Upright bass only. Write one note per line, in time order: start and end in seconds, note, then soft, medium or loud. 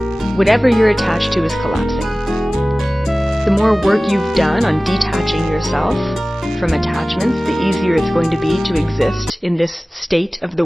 0.00 0.16 A#1 medium
0.19 0.44 A#1 medium
0.45 1.69 G#1 medium
1.75 2.49 E1 medium
2.53 3.76 C#2 medium
3.82 4.31 D#2 medium
4.35 4.59 A#1 medium
4.61 5.84 G#1 loud
5.90 6.64 A#1 medium
6.68 7.91 D#2 loud
7.97 8.46 A#1 medium
8.49 8.74 A#1 medium
8.75 9.30 G#1 medium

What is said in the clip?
whatever you're attached to is collapsing. The more work you've done on detaching yourself, from attachments, the easier it's going to be to exist in this state of the